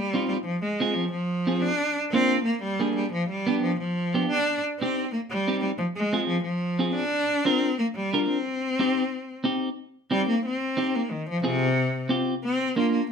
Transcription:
0.00 0.27 G3 medium
0.14 0.37 C4 medium
0.14 0.37 D#4 medium
0.14 0.38 F4 medium
0.28 0.36 G3 medium
0.45 0.61 F3 medium
0.61 0.95 G#3 medium
0.80 1.04 C4 medium
0.80 1.04 F4 medium
0.80 1.04 G#4 medium
0.94 1.11 F3 medium
1.11 1.63 F3 medium
1.47 1.71 C4 medium
1.47 1.71 F4 medium
1.47 1.71 G#4 medium
1.62 1.96 D4 medium
2.11 2.37 A#3 medium
2.11 2.44 C4 loud
2.11 2.37 D4 medium
2.11 2.37 F4 medium
2.45 2.61 A#3 medium
2.63 2.94 G3 medium
2.80 3.04 A#3 medium
2.80 3.04 D4 medium
2.80 3.04 G#4 medium
2.96 3.12 G3 medium
3.13 3.29 F3 medium
3.30 3.61 G3 medium
3.47 3.70 B3 medium
3.47 3.71 D4 medium
3.47 3.71 G4 medium
3.63 3.79 F3 medium
3.79 4.27 F3 medium
4.14 4.38 B3 medium
4.14 4.38 D4 medium
4.14 4.38 G4 medium
4.29 4.61 D4 loud
4.79 5.11 C4 medium
4.79 5.05 C4 medium
4.79 5.05 D#4 medium
4.79 5.05 G4 medium
5.13 5.20 A#3 medium
5.29 5.61 G3 medium
5.48 5.71 C4 medium
5.48 5.71 D#4 medium
5.48 5.71 G4 medium
5.62 5.70 G3 medium
5.78 5.86 F3 medium
5.96 6.27 G#3 medium
6.13 6.37 C4 medium
6.13 6.37 F4 medium
6.13 6.37 G#4 medium
6.28 6.43 F3 medium
6.43 6.91 F3 medium
6.79 7.03 C4 medium
6.79 7.03 F4 medium
6.79 7.04 G#4 medium
6.94 7.46 D4 loud
7.45 7.78 C4 medium
7.45 7.69 D4 medium
7.45 7.70 F4 medium
7.45 7.70 A#4 medium
7.79 7.86 A#3 medium
7.96 8.27 G3 medium
8.13 8.37 D4 medium
8.13 8.37 F4 medium
8.13 8.37 A#4 medium
8.29 9.42 C4 medium
8.79 9.03 C4 medium
8.79 9.03 D#4 medium
8.79 9.03 G4 medium
9.44 9.68 C4 medium
9.44 9.68 D#4 medium
9.44 9.69 G4 medium
10.11 10.28 G3 loud
10.11 10.35 C4 medium
10.11 10.35 D#4 medium
10.11 10.35 G4 medium
10.29 10.45 A#3 medium
10.46 10.97 C4 medium
10.77 11.01 C4 medium
10.77 11.01 D#4 medium
10.77 11.01 G4 medium
10.95 11.13 A#3 medium
11.11 11.28 D#3 medium
11.29 11.43 F3 medium
11.44 12.09 C3 loud
11.44 11.68 C4 medium
11.44 11.68 F4 medium
11.44 11.68 G#4 medium
12.09 12.34 C4 medium
12.09 12.34 F4 medium
12.09 12.34 G4 medium
12.44 12.77 C4 medium
12.76 13.00 A#3 medium
12.76 12.92 A#3 medium
12.76 13.01 D4 medium
12.76 13.01 F4 medium
12.92 13.10 A#3 medium

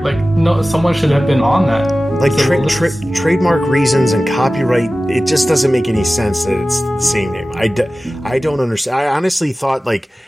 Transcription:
0.00 0.11 E2 soft
0.00 0.14 E3 soft
0.00 0.14 C#4 soft
0.00 0.14 E4 soft
0.00 0.10 F#4 medium
0.11 2.99 G#1 soft
0.11 1.09 E4 medium
0.59 1.37 G#2 soft
1.06 1.54 E3 soft
1.06 1.55 B3 soft
1.06 2.11 C#4 medium
1.06 1.55 E4 soft
1.58 2.09 E3 soft
2.10 2.54 E3 soft
2.10 2.54 B3 soft
2.10 2.54 E4 soft
2.10 2.77 G#4 medium
2.57 3.03 G#2 soft
3.02 4.87 F#2 soft
3.02 4.45 A4 medium
3.48 4.24 D3 soft
3.94 4.39 F#3 soft
3.94 4.39 A3 soft
3.94 4.39 D4 soft
4.43 4.92 F#3 soft
4.43 4.94 E4 medium
4.91 5.91 F#2 soft
4.91 5.93 F#4 soft
5.42 5.91 B3 soft
5.42 5.91 D#4 soft
5.94 8.58 E2 soft
5.94 7.99 G#4 medium
6.48 7.32 B2 soft
7.02 7.49 E3 soft
7.02 7.49 B3 soft
7.02 7.49 E4 soft
7.53 8.03 E3 soft
8.04 8.52 E3 soft
8.04 8.52 B3 soft
8.04 8.53 E4 soft

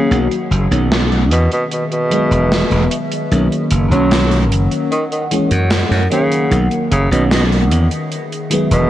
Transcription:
0.00 0.20 C#3 medium
0.00 4.88 D#3 medium
0.00 1.27 A#4 medium
0.00 1.27 F#5 medium
0.11 0.27 B1 medium
0.11 0.66 D#3 medium
0.11 0.67 F#3 medium
0.11 0.67 A#3 medium
0.11 0.67 F#4 medium
0.11 closed hi-hat medium
0.31 closed hi-hat soft
0.51 0.67 F#1 medium
0.51 closed hi-hat medium
0.71 1.31 B1 medium
0.71 1.29 D#3 medium
0.71 1.29 F#3 medium
0.71 1.29 A#3 medium
0.71 1.30 C#4 medium
0.71 closed hi-hat medium
0.92 snare loud
0.92 closed hi-hat medium
1.12 closed hi-hat soft
1.31 1.47 E2 medium
1.31 1.48 B2 medium
1.31 3.30 G#4 medium
1.31 3.30 E5 medium
1.31 closed hi-hat medium
1.52 1.65 B2 medium
1.52 closed hi-hat medium
1.71 1.85 B2 medium
1.71 closed hi-hat medium
1.92 3.04 B2 medium
1.92 closed hi-hat soft
2.10 3.26 D#3 medium
2.10 3.27 F#3 medium
2.10 3.27 G#3 medium
2.10 3.28 B3 medium
2.10 closed hi-hat medium
2.31 2.62 E1 medium
2.31 closed hi-hat medium
2.52 snare loud
2.52 closed hi-hat medium
2.71 2.87 E1 medium
2.71 closed hi-hat soft
2.91 closed hi-hat medium
3.12 closed hi-hat medium
3.31 3.47 B1 medium
3.31 3.87 D#3 medium
3.31 3.87 F#3 medium
3.31 3.87 A#3 medium
3.31 3.87 C#4 medium
3.31 7.68 A#4 medium
3.31 7.68 F#5 medium
3.31 closed hi-hat medium
3.52 closed hi-hat soft
3.71 3.87 F#1 medium
3.71 closed hi-hat medium
3.90 4.51 B1 medium
3.90 4.89 D#3 medium
3.90 4.89 F#3 medium
3.90 4.40 F#3 medium
3.90 4.89 A#3 medium
3.90 4.90 C#4 loud
3.90 closed hi-hat medium
4.11 snare loud
4.11 closed hi-hat medium
4.31 closed hi-hat soft
4.51 4.67 F#1 medium
4.51 closed hi-hat medium
4.71 closed hi-hat medium
4.92 5.04 D#3 medium
4.92 closed hi-hat medium
5.12 5.24 D#3 medium
5.12 closed hi-hat soft
5.31 5.53 E3 medium
5.31 5.53 G#3 medium
5.31 5.53 A#3 medium
5.31 5.53 C#4 medium
5.31 closed hi-hat medium
5.51 5.82 F#2 medium
5.51 closed hi-hat medium
5.70 snare loud
5.70 closed hi-hat medium
5.91 6.07 F#2 medium
5.91 closed hi-hat soft
6.10 6.60 C#3 medium
6.10 6.46 D#3 medium
6.10 8.89 D#3 medium
6.10 6.46 F#3 medium
6.10 6.47 A#3 medium
6.10 6.47 C#4 loud
6.10 closed hi-hat medium
6.32 closed hi-hat medium
6.50 6.67 B1 medium
6.50 7.06 D#3 medium
6.50 7.06 F#3 medium
6.50 7.07 A#3 medium
6.50 7.07 F#4 medium
6.50 closed hi-hat medium
6.71 closed hi-hat soft
6.91 7.07 F#1 medium
6.91 7.08 C#3 medium
6.91 closed hi-hat medium
7.11 7.71 B1 medium
7.11 7.24 B2 medium
7.11 7.69 D#3 medium
7.11 7.69 F#3 medium
7.11 7.69 A#3 medium
7.11 7.70 C#4 medium
7.11 closed hi-hat medium
7.31 7.45 B2 medium
7.31 snare loud
7.31 closed hi-hat medium
7.52 closed hi-hat soft
7.71 7.87 E2 medium
7.71 8.89 G#4 medium
7.71 8.89 E5 medium
7.71 closed hi-hat medium
7.91 closed hi-hat medium
8.12 closed hi-hat medium
8.32 closed hi-hat soft
8.50 8.89 D#3 medium
8.50 8.89 F#3 medium
8.50 8.89 G#3 medium
8.50 8.89 B3 medium
8.50 closed hi-hat medium
8.71 8.89 E1 medium
8.71 8.89 B2 medium
8.71 closed hi-hat medium

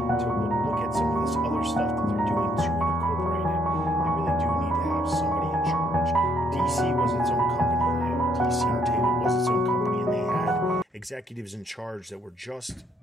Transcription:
0.00 0.90 D#2 soft
0.00 0.10 A#2 soft
0.00 0.10 B2 soft
0.00 0.51 A#5 soft
0.00 1.36 B5 soft
0.00 0.30 C#6 medium
0.09 0.55 A#2 soft
0.09 0.44 F#5 soft
0.30 0.65 C#6 soft
0.37 0.66 G#2 soft
0.51 0.86 A#5 soft
0.64 1.10 A#2 soft
0.73 1.07 C#6 soft
0.95 2.58 D#2 soft
0.95 1.28 A#5 soft
1.15 1.49 C#6 soft
1.23 1.67 C#4 soft
1.36 1.57 B5 soft
1.49 1.78 D#4 soft
1.55 1.90 C#6 soft
1.76 2.22 A#2 soft
1.76 2.11 F#5 soft
1.98 2.32 C#6 soft
2.04 2.33 G#2 soft
2.18 2.53 A#5 soft
2.30 2.60 A#2 soft
2.37 2.60 C#6 soft
2.58 4.24 E2 soft
2.58 2.94 G#5 soft
2.81 3.16 C#6 medium
2.88 3.34 E3 soft
3.03 3.25 B5 soft
3.18 3.46 F#3 soft
3.26 3.59 C#6 soft
3.44 3.90 E3 soft
3.44 3.79 G#5 soft
3.66 4.00 C#6 soft
3.73 4.02 D#3 soft
3.87 4.21 G#5 soft
4.00 4.46 E3 soft
4.07 4.42 C#6 soft
4.27 5.91 E2 soft
4.27 4.62 G#5 soft
4.49 4.84 C#6 soft
4.56 5.02 C#4 soft
4.71 4.92 B5 soft
4.84 5.13 D#4 soft
4.90 5.25 C#6 soft
5.12 5.57 E3 soft
5.12 5.46 G#5 soft
5.32 5.66 C#6 soft
5.39 5.68 D#3 soft
5.54 5.87 G#5 soft
5.66 5.95 E3 soft
5.73 5.95 C#6 soft
5.94 7.55 E2 medium
5.94 6.28 G#5 medium
6.15 6.49 B5 medium
6.23 6.67 B2 soft
6.36 6.57 A#5 soft
6.52 6.79 C#3 soft
6.59 6.91 B5 soft
6.78 7.22 B2 soft
6.78 7.11 F#5 soft
6.98 7.31 B5 soft
7.05 7.33 A#2 soft
7.20 7.53 G#5 soft
7.31 7.76 B2 soft
7.39 7.72 B5 soft
7.60 9.22 E2 soft
7.60 7.93 G#5 medium
7.81 8.14 B5 soft
7.87 8.31 B3 soft
8.01 8.22 A#5 soft
8.13 8.42 C#4 soft
8.20 8.54 B5 soft
8.40 8.86 B2 soft
8.40 8.75 F#5 medium
8.61 8.96 B5 soft
8.70 8.98 A#2 soft
8.83 9.17 G#5 medium
8.97 9.24 B2 soft
9.04 9.25 B5 soft
9.25 10.82 B2 medium
9.25 9.59 F#5 medium
9.47 9.79 C#6 medium
9.54 9.97 F#3 soft
9.68 9.88 B5 soft
9.80 10.08 G#3 soft
9.86 10.19 C#6 soft
10.07 10.50 F#3 soft
10.07 10.40 D#5 soft
10.28 10.61 C#6 soft
10.34 10.61 E3 soft
10.47 10.80 F#5 medium
10.62 10.82 F#3 soft
10.70 10.82 C#6 medium

